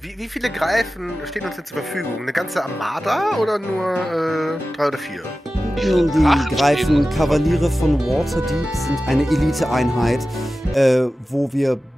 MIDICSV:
0, 0, Header, 1, 6, 480
1, 0, Start_track
1, 0, Key_signature, 1, "major"
1, 0, Tempo, 319319
1, 657, Time_signature, 4, 2, 24, 8
1, 16149, End_track
2, 0, Start_track
2, 0, Title_t, "Steel-string acoustic guitar"
2, 0, Program_c, 0, 25
2, 14125, Note_on_c, 0, 69, 61
2, 14417, Note_off_c, 0, 69, 0
2, 14593, Note_on_c, 0, 69, 77
2, 14751, Note_off_c, 0, 69, 0
2, 15081, Note_on_c, 0, 69, 66
2, 15375, Note_off_c, 0, 69, 0
2, 15569, Note_on_c, 0, 69, 70
2, 15719, Note_off_c, 0, 69, 0
2, 16149, End_track
3, 0, Start_track
3, 0, Title_t, "Steel-string acoustic guitar"
3, 0, Program_c, 1, 25
3, 8201, Note_on_c, 1, 67, 73
3, 8669, Note_off_c, 1, 67, 0
3, 8675, Note_on_c, 1, 71, 75
3, 9136, Note_off_c, 1, 71, 0
3, 9142, Note_on_c, 1, 69, 81
3, 9574, Note_off_c, 1, 69, 0
3, 9821, Note_on_c, 1, 67, 68
3, 9896, Note_off_c, 1, 67, 0
3, 10112, Note_on_c, 1, 66, 75
3, 10539, Note_off_c, 1, 66, 0
3, 10582, Note_on_c, 1, 67, 73
3, 12002, Note_off_c, 1, 67, 0
3, 12020, Note_on_c, 1, 67, 72
3, 12494, Note_off_c, 1, 67, 0
3, 12500, Note_on_c, 1, 71, 85
3, 12977, Note_off_c, 1, 71, 0
3, 12983, Note_on_c, 1, 69, 85
3, 13414, Note_off_c, 1, 69, 0
3, 13643, Note_on_c, 1, 67, 69
3, 13931, Note_off_c, 1, 67, 0
3, 13940, Note_on_c, 1, 71, 73
3, 14373, Note_off_c, 1, 71, 0
3, 14412, Note_on_c, 1, 69, 64
3, 15781, Note_off_c, 1, 69, 0
3, 16149, End_track
4, 0, Start_track
4, 0, Title_t, "Violin"
4, 0, Program_c, 2, 40
4, 8351, Note_on_c, 2, 62, 66
4, 9306, Note_on_c, 2, 66, 85
4, 9329, Note_off_c, 2, 62, 0
4, 10271, Note_on_c, 2, 62, 69
4, 10293, Note_off_c, 2, 66, 0
4, 12196, Note_on_c, 2, 64, 73
4, 12218, Note_off_c, 2, 62, 0
4, 12667, Note_off_c, 2, 64, 0
4, 12674, Note_on_c, 2, 67, 88
4, 14046, Note_off_c, 2, 67, 0
4, 14105, Note_on_c, 2, 66, 71
4, 15528, Note_on_c, 2, 64, 68
4, 15551, Note_off_c, 2, 66, 0
4, 16000, Note_on_c, 2, 66, 81
4, 16022, Note_off_c, 2, 64, 0
4, 16149, Note_off_c, 2, 66, 0
4, 16149, End_track
5, 0, Start_track
5, 0, Title_t, "Steel-string acoustic guitar"
5, 0, Program_c, 3, 25
5, 651, Note_on_c, 3, 50, 54
5, 657, Note_on_c, 3, 55, 50
5, 665, Note_on_c, 3, 60, 58
5, 668, Note_on_c, 3, 62, 58
5, 671, Note_on_c, 3, 67, 60
5, 933, Note_off_c, 3, 50, 0
5, 936, Note_off_c, 3, 55, 0
5, 937, Note_off_c, 3, 67, 0
5, 941, Note_off_c, 3, 60, 0
5, 942, Note_off_c, 3, 62, 0
5, 955, Note_on_c, 3, 67, 47
5, 969, Note_on_c, 3, 62, 43
5, 979, Note_on_c, 3, 60, 38
5, 1133, Note_off_c, 3, 67, 0
5, 1135, Note_off_c, 3, 60, 0
5, 1140, Note_off_c, 3, 62, 0
5, 1146, Note_on_c, 3, 50, 65
5, 1152, Note_on_c, 3, 55, 63
5, 1153, Note_on_c, 3, 60, 60
5, 1160, Note_on_c, 3, 62, 69
5, 1162, Note_on_c, 3, 67, 68
5, 1306, Note_off_c, 3, 50, 0
5, 1309, Note_off_c, 3, 55, 0
5, 1310, Note_off_c, 3, 60, 0
5, 1313, Note_off_c, 3, 62, 0
5, 1314, Note_off_c, 3, 67, 0
5, 1622, Note_on_c, 3, 50, 54
5, 1633, Note_on_c, 3, 55, 51
5, 1639, Note_on_c, 3, 60, 49
5, 1640, Note_on_c, 3, 62, 54
5, 1641, Note_on_c, 3, 67, 54
5, 1924, Note_off_c, 3, 50, 0
5, 1930, Note_off_c, 3, 55, 0
5, 1933, Note_off_c, 3, 60, 0
5, 1933, Note_off_c, 3, 62, 0
5, 1934, Note_off_c, 3, 67, 0
5, 2108, Note_on_c, 3, 50, 70
5, 2113, Note_on_c, 3, 55, 65
5, 2116, Note_on_c, 3, 60, 72
5, 2120, Note_on_c, 3, 62, 71
5, 2123, Note_on_c, 3, 67, 72
5, 2268, Note_off_c, 3, 50, 0
5, 2270, Note_off_c, 3, 55, 0
5, 2271, Note_off_c, 3, 60, 0
5, 2274, Note_off_c, 3, 62, 0
5, 2275, Note_off_c, 3, 67, 0
5, 2584, Note_on_c, 3, 50, 56
5, 2586, Note_on_c, 3, 54, 51
5, 2593, Note_on_c, 3, 59, 61
5, 2596, Note_on_c, 3, 62, 56
5, 2600, Note_on_c, 3, 67, 58
5, 2848, Note_off_c, 3, 67, 0
5, 2860, Note_off_c, 3, 50, 0
5, 2861, Note_off_c, 3, 54, 0
5, 2861, Note_off_c, 3, 62, 0
5, 2865, Note_off_c, 3, 59, 0
5, 2866, Note_on_c, 3, 67, 47
5, 2879, Note_on_c, 3, 62, 43
5, 2890, Note_on_c, 3, 59, 35
5, 3045, Note_off_c, 3, 59, 0
5, 3048, Note_off_c, 3, 67, 0
5, 3050, Note_off_c, 3, 62, 0
5, 3053, Note_on_c, 3, 50, 66
5, 3055, Note_on_c, 3, 54, 71
5, 3063, Note_on_c, 3, 59, 70
5, 3068, Note_on_c, 3, 62, 78
5, 3071, Note_on_c, 3, 67, 72
5, 3220, Note_off_c, 3, 50, 0
5, 3221, Note_off_c, 3, 54, 0
5, 3225, Note_off_c, 3, 59, 0
5, 3228, Note_off_c, 3, 62, 0
5, 3229, Note_off_c, 3, 67, 0
5, 3541, Note_on_c, 3, 50, 51
5, 3543, Note_on_c, 3, 54, 55
5, 3547, Note_on_c, 3, 59, 52
5, 3554, Note_on_c, 3, 62, 59
5, 3554, Note_on_c, 3, 67, 59
5, 3844, Note_off_c, 3, 50, 0
5, 3845, Note_off_c, 3, 54, 0
5, 3847, Note_off_c, 3, 59, 0
5, 3850, Note_off_c, 3, 67, 0
5, 3851, Note_off_c, 3, 62, 0
5, 4009, Note_on_c, 3, 50, 70
5, 4014, Note_on_c, 3, 54, 64
5, 4017, Note_on_c, 3, 59, 72
5, 4020, Note_on_c, 3, 62, 72
5, 4021, Note_on_c, 3, 67, 80
5, 4179, Note_off_c, 3, 50, 0
5, 4181, Note_off_c, 3, 54, 0
5, 4183, Note_off_c, 3, 59, 0
5, 4184, Note_off_c, 3, 62, 0
5, 4184, Note_off_c, 3, 67, 0
5, 4501, Note_on_c, 3, 45, 53
5, 4501, Note_on_c, 3, 52, 59
5, 4504, Note_on_c, 3, 55, 55
5, 4510, Note_on_c, 3, 60, 58
5, 4516, Note_on_c, 3, 64, 64
5, 4518, Note_on_c, 3, 69, 61
5, 4770, Note_off_c, 3, 69, 0
5, 4776, Note_off_c, 3, 64, 0
5, 4779, Note_off_c, 3, 45, 0
5, 4779, Note_off_c, 3, 52, 0
5, 4781, Note_off_c, 3, 55, 0
5, 4784, Note_off_c, 3, 60, 0
5, 4788, Note_on_c, 3, 69, 48
5, 4794, Note_on_c, 3, 64, 51
5, 4803, Note_on_c, 3, 60, 45
5, 4813, Note_on_c, 3, 55, 42
5, 4963, Note_off_c, 3, 55, 0
5, 4969, Note_off_c, 3, 60, 0
5, 4970, Note_off_c, 3, 69, 0
5, 4973, Note_off_c, 3, 64, 0
5, 4976, Note_on_c, 3, 45, 76
5, 4977, Note_on_c, 3, 52, 64
5, 4981, Note_on_c, 3, 55, 70
5, 4987, Note_on_c, 3, 60, 65
5, 4989, Note_on_c, 3, 64, 73
5, 4993, Note_on_c, 3, 69, 73
5, 5142, Note_off_c, 3, 45, 0
5, 5143, Note_off_c, 3, 52, 0
5, 5145, Note_off_c, 3, 55, 0
5, 5148, Note_off_c, 3, 60, 0
5, 5149, Note_off_c, 3, 64, 0
5, 5151, Note_off_c, 3, 69, 0
5, 5450, Note_on_c, 3, 45, 51
5, 5457, Note_on_c, 3, 52, 54
5, 5462, Note_on_c, 3, 55, 53
5, 5462, Note_on_c, 3, 60, 60
5, 5468, Note_on_c, 3, 64, 60
5, 5470, Note_on_c, 3, 69, 67
5, 5759, Note_off_c, 3, 45, 0
5, 5762, Note_off_c, 3, 52, 0
5, 5765, Note_off_c, 3, 55, 0
5, 5765, Note_off_c, 3, 60, 0
5, 5768, Note_off_c, 3, 64, 0
5, 5769, Note_off_c, 3, 69, 0
5, 5940, Note_on_c, 3, 45, 73
5, 5943, Note_on_c, 3, 52, 68
5, 5947, Note_on_c, 3, 55, 76
5, 5948, Note_on_c, 3, 60, 76
5, 5953, Note_on_c, 3, 64, 78
5, 5953, Note_on_c, 3, 69, 81
5, 6104, Note_off_c, 3, 45, 0
5, 6106, Note_off_c, 3, 52, 0
5, 6108, Note_off_c, 3, 55, 0
5, 6109, Note_off_c, 3, 60, 0
5, 6111, Note_off_c, 3, 64, 0
5, 6111, Note_off_c, 3, 69, 0
5, 6430, Note_on_c, 3, 50, 56
5, 6431, Note_on_c, 3, 55, 57
5, 6441, Note_on_c, 3, 60, 56
5, 6444, Note_on_c, 3, 67, 66
5, 6445, Note_on_c, 3, 62, 59
5, 6704, Note_off_c, 3, 50, 0
5, 6705, Note_off_c, 3, 55, 0
5, 6706, Note_off_c, 3, 67, 0
5, 6710, Note_off_c, 3, 60, 0
5, 6711, Note_off_c, 3, 62, 0
5, 6724, Note_on_c, 3, 67, 50
5, 6738, Note_on_c, 3, 62, 49
5, 6748, Note_on_c, 3, 60, 42
5, 6898, Note_off_c, 3, 60, 0
5, 6898, Note_off_c, 3, 67, 0
5, 6905, Note_off_c, 3, 62, 0
5, 6907, Note_on_c, 3, 50, 65
5, 6911, Note_on_c, 3, 55, 69
5, 6916, Note_on_c, 3, 60, 72
5, 6923, Note_on_c, 3, 62, 76
5, 6926, Note_on_c, 3, 67, 79
5, 7068, Note_off_c, 3, 50, 0
5, 7070, Note_off_c, 3, 55, 0
5, 7073, Note_off_c, 3, 60, 0
5, 7076, Note_off_c, 3, 62, 0
5, 7078, Note_off_c, 3, 67, 0
5, 7394, Note_on_c, 3, 50, 50
5, 7401, Note_on_c, 3, 55, 54
5, 7408, Note_on_c, 3, 60, 62
5, 7412, Note_on_c, 3, 62, 64
5, 7413, Note_on_c, 3, 67, 58
5, 7691, Note_off_c, 3, 50, 0
5, 7695, Note_off_c, 3, 55, 0
5, 7698, Note_off_c, 3, 60, 0
5, 7700, Note_off_c, 3, 62, 0
5, 7701, Note_off_c, 3, 67, 0
5, 7872, Note_on_c, 3, 50, 65
5, 7878, Note_on_c, 3, 55, 69
5, 7882, Note_on_c, 3, 60, 78
5, 7884, Note_on_c, 3, 67, 80
5, 7885, Note_on_c, 3, 62, 73
5, 8031, Note_off_c, 3, 50, 0
5, 8034, Note_off_c, 3, 55, 0
5, 8036, Note_off_c, 3, 60, 0
5, 8037, Note_off_c, 3, 67, 0
5, 8038, Note_off_c, 3, 62, 0
5, 8353, Note_on_c, 3, 50, 59
5, 8353, Note_on_c, 3, 54, 54
5, 8359, Note_on_c, 3, 59, 57
5, 8367, Note_on_c, 3, 62, 63
5, 8368, Note_on_c, 3, 67, 59
5, 8651, Note_off_c, 3, 50, 0
5, 8651, Note_off_c, 3, 54, 0
5, 8654, Note_off_c, 3, 59, 0
5, 8658, Note_off_c, 3, 62, 0
5, 8659, Note_off_c, 3, 67, 0
5, 8836, Note_on_c, 3, 50, 67
5, 8842, Note_on_c, 3, 54, 61
5, 8846, Note_on_c, 3, 59, 75
5, 8848, Note_on_c, 3, 67, 73
5, 8850, Note_on_c, 3, 62, 69
5, 8993, Note_off_c, 3, 50, 0
5, 8996, Note_off_c, 3, 54, 0
5, 8998, Note_off_c, 3, 59, 0
5, 8999, Note_off_c, 3, 67, 0
5, 9000, Note_off_c, 3, 62, 0
5, 9114, Note_on_c, 3, 67, 49
5, 9130, Note_on_c, 3, 62, 45
5, 9137, Note_on_c, 3, 59, 41
5, 9293, Note_off_c, 3, 67, 0
5, 9302, Note_off_c, 3, 62, 0
5, 9305, Note_off_c, 3, 59, 0
5, 9314, Note_on_c, 3, 50, 56
5, 9317, Note_on_c, 3, 54, 55
5, 9328, Note_on_c, 3, 59, 55
5, 9328, Note_on_c, 3, 62, 57
5, 9332, Note_on_c, 3, 67, 61
5, 9611, Note_off_c, 3, 50, 0
5, 9613, Note_off_c, 3, 54, 0
5, 9618, Note_off_c, 3, 62, 0
5, 9619, Note_off_c, 3, 59, 0
5, 9620, Note_off_c, 3, 67, 0
5, 9790, Note_on_c, 3, 50, 66
5, 9793, Note_on_c, 3, 54, 73
5, 9797, Note_on_c, 3, 59, 74
5, 9798, Note_on_c, 3, 62, 81
5, 9799, Note_on_c, 3, 67, 81
5, 9950, Note_off_c, 3, 50, 0
5, 9951, Note_off_c, 3, 54, 0
5, 9954, Note_off_c, 3, 59, 0
5, 9954, Note_off_c, 3, 62, 0
5, 9955, Note_off_c, 3, 67, 0
5, 10272, Note_on_c, 3, 52, 62
5, 10277, Note_on_c, 3, 55, 53
5, 10280, Note_on_c, 3, 62, 54
5, 10280, Note_on_c, 3, 64, 56
5, 10286, Note_on_c, 3, 71, 69
5, 10570, Note_off_c, 3, 52, 0
5, 10573, Note_off_c, 3, 55, 0
5, 10574, Note_off_c, 3, 62, 0
5, 10574, Note_off_c, 3, 64, 0
5, 10578, Note_off_c, 3, 71, 0
5, 10752, Note_on_c, 3, 52, 70
5, 10760, Note_on_c, 3, 55, 62
5, 10763, Note_on_c, 3, 62, 74
5, 10763, Note_on_c, 3, 64, 64
5, 10767, Note_on_c, 3, 71, 70
5, 10911, Note_off_c, 3, 52, 0
5, 10915, Note_off_c, 3, 55, 0
5, 10916, Note_off_c, 3, 64, 0
5, 10917, Note_off_c, 3, 62, 0
5, 10918, Note_off_c, 3, 71, 0
5, 11047, Note_on_c, 3, 71, 48
5, 11062, Note_on_c, 3, 64, 46
5, 11072, Note_on_c, 3, 62, 39
5, 11220, Note_off_c, 3, 71, 0
5, 11227, Note_off_c, 3, 62, 0
5, 11227, Note_off_c, 3, 64, 0
5, 11233, Note_on_c, 3, 52, 54
5, 11241, Note_on_c, 3, 55, 58
5, 11245, Note_on_c, 3, 62, 57
5, 11254, Note_on_c, 3, 64, 57
5, 11254, Note_on_c, 3, 71, 61
5, 11531, Note_off_c, 3, 52, 0
5, 11535, Note_off_c, 3, 55, 0
5, 11537, Note_off_c, 3, 62, 0
5, 11541, Note_off_c, 3, 64, 0
5, 11541, Note_off_c, 3, 71, 0
5, 11712, Note_on_c, 3, 52, 73
5, 11719, Note_on_c, 3, 55, 76
5, 11722, Note_on_c, 3, 62, 81
5, 11728, Note_on_c, 3, 64, 77
5, 11730, Note_on_c, 3, 71, 88
5, 11871, Note_off_c, 3, 52, 0
5, 11874, Note_off_c, 3, 55, 0
5, 11876, Note_off_c, 3, 62, 0
5, 11879, Note_off_c, 3, 64, 0
5, 11880, Note_off_c, 3, 71, 0
5, 12191, Note_on_c, 3, 52, 65
5, 12201, Note_on_c, 3, 60, 62
5, 12202, Note_on_c, 3, 55, 59
5, 12202, Note_on_c, 3, 64, 58
5, 12207, Note_on_c, 3, 71, 65
5, 12490, Note_off_c, 3, 52, 0
5, 12495, Note_off_c, 3, 60, 0
5, 12495, Note_off_c, 3, 64, 0
5, 12496, Note_off_c, 3, 55, 0
5, 12498, Note_off_c, 3, 71, 0
5, 12673, Note_on_c, 3, 55, 76
5, 12676, Note_on_c, 3, 52, 68
5, 12686, Note_on_c, 3, 60, 73
5, 12687, Note_on_c, 3, 64, 77
5, 12690, Note_on_c, 3, 71, 72
5, 12831, Note_off_c, 3, 55, 0
5, 12833, Note_off_c, 3, 52, 0
5, 12838, Note_off_c, 3, 60, 0
5, 12838, Note_off_c, 3, 64, 0
5, 12840, Note_off_c, 3, 71, 0
5, 12957, Note_on_c, 3, 71, 52
5, 12972, Note_on_c, 3, 64, 44
5, 12985, Note_on_c, 3, 60, 44
5, 13135, Note_off_c, 3, 71, 0
5, 13143, Note_off_c, 3, 64, 0
5, 13146, Note_off_c, 3, 60, 0
5, 13156, Note_on_c, 3, 52, 54
5, 13160, Note_on_c, 3, 55, 58
5, 13164, Note_on_c, 3, 60, 64
5, 13167, Note_on_c, 3, 71, 63
5, 13168, Note_on_c, 3, 64, 61
5, 13452, Note_off_c, 3, 52, 0
5, 13455, Note_off_c, 3, 55, 0
5, 13456, Note_off_c, 3, 60, 0
5, 13458, Note_off_c, 3, 64, 0
5, 13458, Note_off_c, 3, 71, 0
5, 13639, Note_on_c, 3, 52, 72
5, 13643, Note_on_c, 3, 55, 73
5, 13644, Note_on_c, 3, 60, 73
5, 13653, Note_on_c, 3, 64, 86
5, 13655, Note_on_c, 3, 71, 85
5, 13794, Note_off_c, 3, 52, 0
5, 13796, Note_off_c, 3, 55, 0
5, 13797, Note_off_c, 3, 60, 0
5, 13801, Note_off_c, 3, 64, 0
5, 13802, Note_off_c, 3, 71, 0
5, 14113, Note_on_c, 3, 50, 58
5, 14123, Note_on_c, 3, 54, 61
5, 14126, Note_on_c, 3, 57, 64
5, 14128, Note_on_c, 3, 62, 62
5, 14130, Note_on_c, 3, 66, 67
5, 14411, Note_off_c, 3, 50, 0
5, 14416, Note_off_c, 3, 54, 0
5, 14417, Note_off_c, 3, 57, 0
5, 14418, Note_off_c, 3, 62, 0
5, 14419, Note_off_c, 3, 66, 0
5, 14597, Note_on_c, 3, 50, 69
5, 14601, Note_on_c, 3, 54, 72
5, 14602, Note_on_c, 3, 57, 78
5, 14606, Note_on_c, 3, 62, 68
5, 14612, Note_on_c, 3, 66, 79
5, 14753, Note_off_c, 3, 50, 0
5, 14755, Note_off_c, 3, 54, 0
5, 14756, Note_off_c, 3, 57, 0
5, 14758, Note_off_c, 3, 62, 0
5, 14761, Note_off_c, 3, 66, 0
5, 14882, Note_on_c, 3, 66, 49
5, 14895, Note_on_c, 3, 62, 46
5, 14904, Note_on_c, 3, 57, 43
5, 15057, Note_off_c, 3, 66, 0
5, 15063, Note_off_c, 3, 57, 0
5, 15064, Note_off_c, 3, 62, 0
5, 15070, Note_on_c, 3, 50, 57
5, 15074, Note_on_c, 3, 54, 55
5, 15081, Note_on_c, 3, 57, 54
5, 15084, Note_on_c, 3, 62, 59
5, 15092, Note_on_c, 3, 66, 61
5, 15369, Note_off_c, 3, 50, 0
5, 15371, Note_off_c, 3, 54, 0
5, 15375, Note_off_c, 3, 57, 0
5, 15376, Note_off_c, 3, 62, 0
5, 15380, Note_off_c, 3, 66, 0
5, 15539, Note_on_c, 3, 50, 68
5, 15541, Note_on_c, 3, 54, 75
5, 15546, Note_on_c, 3, 57, 70
5, 15546, Note_on_c, 3, 62, 72
5, 15548, Note_on_c, 3, 66, 83
5, 15704, Note_off_c, 3, 50, 0
5, 15705, Note_off_c, 3, 54, 0
5, 15708, Note_off_c, 3, 57, 0
5, 15708, Note_off_c, 3, 62, 0
5, 15708, Note_off_c, 3, 66, 0
5, 16013, Note_on_c, 3, 50, 54
5, 16022, Note_on_c, 3, 54, 60
5, 16029, Note_on_c, 3, 59, 58
5, 16032, Note_on_c, 3, 62, 63
5, 16034, Note_on_c, 3, 67, 62
5, 16149, Note_off_c, 3, 50, 0
5, 16149, Note_off_c, 3, 54, 0
5, 16149, Note_off_c, 3, 59, 0
5, 16149, Note_off_c, 3, 62, 0
5, 16149, Note_off_c, 3, 67, 0
5, 16149, End_track
6, 0, Start_track
6, 0, Title_t, "Upright bass"
6, 0, Program_c, 4, 32
6, 8338, Note_on_c, 4, 31, 74
6, 9107, Note_off_c, 4, 31, 0
6, 9304, Note_on_c, 4, 38, 70
6, 10070, Note_off_c, 4, 38, 0
6, 10264, Note_on_c, 4, 28, 77
6, 11030, Note_off_c, 4, 28, 0
6, 11213, Note_on_c, 4, 35, 76
6, 11984, Note_off_c, 4, 35, 0
6, 12168, Note_on_c, 4, 28, 73
6, 12941, Note_off_c, 4, 28, 0
6, 13136, Note_on_c, 4, 36, 72
6, 13905, Note_off_c, 4, 36, 0
6, 14105, Note_on_c, 4, 38, 85
6, 14871, Note_off_c, 4, 38, 0
6, 15060, Note_on_c, 4, 33, 72
6, 15828, Note_off_c, 4, 33, 0
6, 16008, Note_on_c, 4, 31, 77
6, 16149, Note_off_c, 4, 31, 0
6, 16149, End_track
0, 0, End_of_file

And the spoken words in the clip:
Wie, wie viele Greifen stehen uns denn zur Verfügung? Eine ganze Armada oder nur äh, drei oder vier? Nun, die stehen Greifen Kavaliere von Waterdeep sind eine Eliteeinheit, äh, wo wir